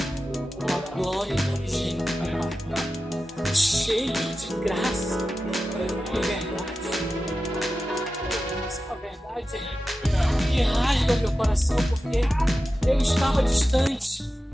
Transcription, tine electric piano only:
0.00 0.31 C#3 medium
0.00 0.32 B3 medium
0.00 0.33 E4 medium
0.00 0.34 E5 medium
0.33 0.42 C#3 medium
0.33 0.43 B3 medium
0.33 0.43 E4 medium
0.33 0.44 D#5 medium
0.59 0.73 C#3 medium
0.59 0.74 B3 medium
0.59 0.74 E4 medium
0.59 0.74 D#5 loud
0.94 1.03 C#3 medium
0.94 1.03 B3 medium
0.94 1.03 E4 medium
0.94 1.04 E5 medium
1.29 1.54 C#3 medium
1.29 1.54 B3 medium
1.29 1.55 E4 medium
1.29 1.55 E5 medium
1.72 1.97 E3 medium
1.72 1.97 B3 medium
1.72 1.97 G#4 medium
1.72 1.98 D#5 medium
1.98 2.31 E3 medium
1.98 2.32 B3 medium
1.98 2.32 G#4 medium
1.98 2.32 D#5 loud
2.33 2.47 E3 loud
2.33 2.47 B3 medium
2.33 2.47 G#4 medium
2.33 2.48 D#5 loud
2.66 3.08 E3 medium
2.66 3.09 B3 medium
2.66 3.10 G#4 medium
2.71 3.11 E5 medium
3.10 3.20 E3 medium
3.10 3.20 B3 medium
3.10 3.21 G#4 medium
3.10 3.21 D#5 medium
3.37 3.51 E3 medium
3.37 3.51 B3 medium
3.37 3.52 G#4 medium
3.37 3.52 D#5 loud
3.72 3.80 E3 medium
3.72 3.81 B3 medium
3.72 3.81 G#4 medium
3.72 3.81 E5 medium
4.07 4.32 E3 medium
4.07 4.32 B3 medium
4.07 4.32 G#4 medium
4.07 4.33 E5 medium
4.49 4.74 F#3 medium
4.49 4.74 E4 medium
4.49 4.75 G#4 medium
4.49 4.75 A4 medium
4.49 4.75 B4 medium
4.76 5.09 F#3 medium
4.76 5.09 E4 medium
4.76 5.09 G#4 medium
4.76 5.10 A4 medium
4.76 5.10 B4 medium
5.10 5.24 F#3 loud
5.10 5.24 E4 medium
5.10 5.25 G#4 medium
5.10 5.25 A4 medium
5.10 5.25 B4 loud
5.44 5.86 F#3 medium
5.44 5.87 E4 medium
5.44 5.87 G#4 medium
5.44 5.88 A4 medium
5.49 5.88 C#5 medium
5.88 5.97 F#3 medium
5.88 5.98 E4 medium
5.88 5.98 G#4 medium
5.88 5.98 A4 medium
5.88 5.99 B4 medium
6.14 6.28 F#3 loud
6.14 6.28 E4 medium
6.14 6.29 G#4 medium
6.14 6.29 A4 medium
6.14 6.29 B4 loud
6.49 6.58 F#3 medium
6.49 6.58 E4 medium
6.49 6.58 G#4 medium
6.49 6.59 A4 medium
6.49 6.59 C#5 medium
6.82 7.25 F#3 medium
6.82 7.25 E4 medium
6.82 7.26 G#4 medium
6.82 7.26 A4 medium
6.87 7.27 C#5 medium
7.27 7.52 G#3 medium
7.27 7.52 D#4 medium
7.27 7.52 F#4 medium
7.27 7.53 B4 medium
7.53 7.86 G#3 medium
7.53 7.87 D#4 medium
7.53 7.87 F#4 medium
7.53 7.87 B4 loud
7.88 8.01 G#3 loud
7.88 8.02 D#4 medium
7.88 8.02 F#4 medium
7.88 8.03 B4 loud
8.21 8.64 G#3 medium
8.21 8.64 D#4 medium
8.21 8.65 F#4 medium
8.26 8.66 C#5 medium
10.04 10.29 C#3 medium
10.04 10.29 B3 medium
10.04 10.30 E4 medium
10.04 10.30 D#5 medium
10.30 10.64 C#3 medium
10.30 10.64 B3 medium
10.30 10.64 E4 medium
10.30 10.65 D#5 loud
10.65 10.79 C#3 loud
10.65 10.79 B3 medium
10.65 10.80 E4 medium
10.65 10.80 D#5 loud
10.99 11.41 C#3 medium
10.99 11.42 B3 medium
10.99 11.42 E4 medium
11.03 11.43 E5 medium
11.43 11.52 C#3 medium
11.43 11.53 B3 medium
11.43 11.53 E4 medium
11.43 11.53 D#5 medium
11.69 11.83 C#3 loud
11.69 11.83 B3 medium
11.69 11.84 E4 loud
11.69 11.84 D#5 loud
12.04 12.12 C#3 medium
12.04 12.13 B3 medium
12.04 12.13 E4 medium
12.04 12.14 E5 medium
12.39 12.64 C#3 medium
12.39 12.64 B3 medium
12.39 12.65 E4 medium
12.39 12.65 E5 medium
12.82 13.06 E3 medium
12.82 13.07 B3 medium
12.82 13.07 G#4 medium
12.82 13.08 D#5 medium
13.08 13.41 E3 medium
13.08 13.42 B3 medium
13.08 13.42 G#4 medium
13.08 13.42 D#5 loud
13.42 13.56 E3 loud
13.42 13.57 B3 medium
13.42 13.57 G#4 medium
13.42 13.58 D#5 loud
13.76 13.87 E3 medium
13.76 13.87 B3 medium
13.76 13.87 G#4 medium
13.81 13.87 E5 medium

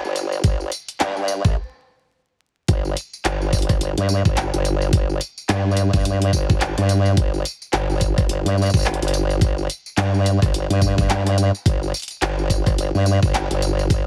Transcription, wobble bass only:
0.05 0.43 G1 loud
0.44 0.70 G1 loud
1.00 1.42 G2 loud
1.45 1.56 A#1 loud
2.69 2.95 G1 loud
3.25 3.79 G1 medium
3.81 3.95 G1 loud
3.98 4.23 G2 loud
4.25 4.51 G1 loud
4.54 4.91 G1 medium
4.93 5.19 G1 medium
5.49 5.91 G2 medium
5.94 6.31 G2 loud
6.33 6.75 G1 loud
6.78 7.16 G2 medium
7.17 7.43 G1 loud
7.73 8.28 G1 medium
8.29 8.43 G1 loud
8.45 8.71 G2 loud
8.74 8.99 G1 loud
9.02 9.40 G1 loud
9.41 9.68 G1 medium
9.97 10.39 G2 medium
10.42 10.68 G1 loud
10.70 11.52 G2 loud
11.66 11.92 G1 loud
12.22 12.76 G1 loud
12.78 12.92 G1 loud
12.95 13.20 G2 loud
13.23 13.48 G1 loud
13.51 13.88 G1 loud
13.90 14.07 G1 loud

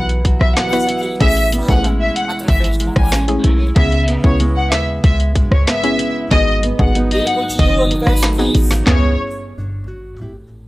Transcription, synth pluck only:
0.72 0.93 B3 medium
0.72 0.93 E4 medium
0.72 0.93 F#4 medium
0.72 0.93 B4 medium
1.20 1.41 A3 medium
1.20 1.41 C#4 medium
1.20 1.41 E4 medium
1.20 1.41 G#4 loud
1.68 1.89 A3 medium
1.68 1.89 C#4 medium
1.68 1.89 E4 medium
1.68 1.89 G#4 medium
3.28 3.48 A3 medium
3.28 3.49 C#4 medium
3.28 3.49 E4 medium
3.28 3.49 G#4 medium
3.76 3.96 B3 loud
3.76 3.97 C#4 medium
3.76 3.97 E4 medium
3.76 3.97 G#4 loud
4.24 4.44 B3 medium
4.24 4.44 C#4 medium
4.24 4.44 E4 medium
4.24 4.45 G#4 medium
5.83 6.04 B3 medium
5.83 6.04 C#4 medium
5.83 6.04 E4 medium
5.83 6.04 G#4 medium
6.31 6.52 B3 medium
6.31 6.52 D#4 medium
6.31 6.52 F#4 medium
6.31 6.52 G#4 loud
6.79 7.00 B3 medium
6.79 7.00 D#4 medium
6.79 7.00 F#4 medium
6.79 7.00 G#4 medium
8.39 8.59 B3 medium
8.39 8.59 D#4 medium
8.39 8.59 F#4 medium
8.39 8.60 G#4 medium
8.86 9.10 B3 medium
8.86 9.10 C#4 medium
8.86 9.11 E4 medium
8.86 9.11 G#4 medium

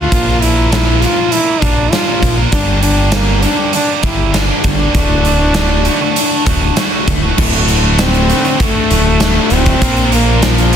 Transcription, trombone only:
0.00 0.44 F4 loud
0.42 0.72 E4 loud
0.73 1.03 E4 medium
1.02 1.33 F4 loud
1.32 1.63 E4 loud
1.62 1.93 D4 medium
1.92 2.38 F4 loud
2.52 2.81 D4 medium
2.83 3.11 D4 medium
3.13 3.44 A#3 medium
3.43 3.74 D4 medium
3.75 3.96 D4 medium
3.96 4.05 D4 medium
4.03 4.37 E4 medium
4.64 6.73 D4 loud
8.00 8.66 C4 medium
8.64 9.56 A3 medium
9.54 10.12 C4 medium
10.14 10.43 A#3 medium
10.44 10.75 F3 loud

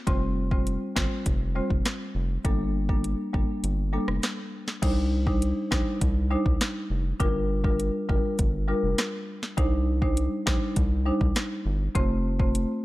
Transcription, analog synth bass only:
0.07 0.78 F1 loud
0.96 1.08 G1 loud
1.26 1.61 F1 loud
1.70 1.82 F1 medium
2.15 2.38 F1 medium
2.45 3.15 G1 loud
3.34 3.46 G1 medium
3.64 3.98 G1 loud
4.08 4.20 F1 medium
4.82 5.53 C2 loud
5.72 5.83 A#1 loud
6.01 6.36 C2 loud
6.46 6.57 C2 medium
6.90 7.14 F1 loud
7.20 7.91 G1 loud
8.09 8.21 G1 loud
8.39 8.74 G1 loud
8.83 8.95 F1 medium
9.58 10.28 C2 loud
10.47 10.58 A#1 loud
10.77 11.11 C2 loud
11.21 11.33 C2 medium
11.66 11.89 G1 loud
11.95 12.66 F1 loud

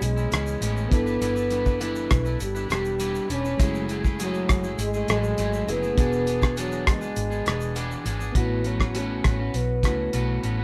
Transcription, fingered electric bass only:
0.01 0.26 B1 medium
0.32 0.56 C#2 medium
0.61 0.85 A1 medium
0.91 1.15 G1 medium
1.21 2.07 G1 loud
2.11 2.35 B1 medium
2.40 2.64 G1 medium
2.70 3.18 E1 medium
3.29 3.53 E1 medium
3.59 4.45 F#1 loud
4.50 4.73 F#1 medium
4.78 5.02 G#1 medium
5.08 5.32 A1 medium
5.38 5.62 G#1 medium
5.67 5.91 F#1 medium
5.98 6.87 E1 loud
6.87 7.11 F#1 medium
7.16 7.40 G#1 medium
7.46 7.94 E1 medium
8.05 8.29 G#1 medium
8.35 9.20 A1 medium
9.25 9.48 A1 medium
9.54 9.83 B1 medium
9.83 10.07 C#2 medium
10.14 10.37 B1 medium
10.44 10.63 A1 medium

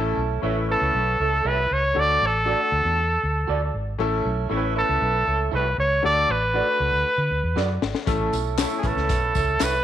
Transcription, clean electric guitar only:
0.43 0.54 A4 medium
0.43 0.54 C#5 medium
0.43 0.55 E5 medium
1.44 1.56 A4 medium
1.44 1.56 C#5 loud
1.44 1.57 E5 medium
2.46 2.58 F#4 medium
2.46 2.58 A4 loud
2.46 2.59 D5 medium
3.47 3.59 F#4 medium
3.47 3.60 A4 medium
3.47 3.60 D5 loud
4.49 4.61 E4 medium
4.49 4.62 A4 medium
4.49 4.62 C#5 medium
5.52 5.63 E4 medium
5.52 5.64 A4 medium
5.52 5.64 C#5 medium
6.54 6.66 F#4 medium
6.54 6.66 A4 medium
6.54 6.66 D5 medium
7.56 7.67 F#4 medium
7.56 7.68 A4 medium
7.56 7.68 D5 medium
8.59 8.70 E4 medium
8.59 8.70 A4 medium
8.59 8.71 C#5 medium
9.60 9.71 E4 medium
9.60 9.72 A4 medium
9.60 9.72 C#5 medium

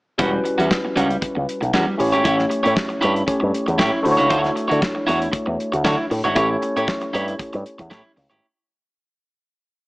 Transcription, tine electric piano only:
0.18 1.95 G3 medium
0.18 1.96 C#4 medium
0.18 1.96 E4 medium
0.18 1.96 F#4 medium
0.18 1.97 B4 medium
1.98 3.24 A3 medium
1.98 3.25 C#4 medium
1.98 3.25 E4 medium
1.98 3.25 G4 medium
1.98 3.26 C#5 medium
3.26 4.01 A3 medium
3.26 4.05 C#4 medium
3.26 4.03 E4 soft
3.26 4.05 G4 medium
3.26 4.05 C#5 medium
4.03 6.06 A3 medium
4.03 6.06 D4 medium
4.03 6.06 E4 medium
4.03 6.07 F#4 medium
4.03 4.12 C5 medium
4.12 6.10 C#5 medium
6.35 8.38 A3 medium
6.35 8.38 C#4 medium
6.35 8.39 E4 medium
6.35 8.39 G4 medium
6.35 8.39 C#5 medium

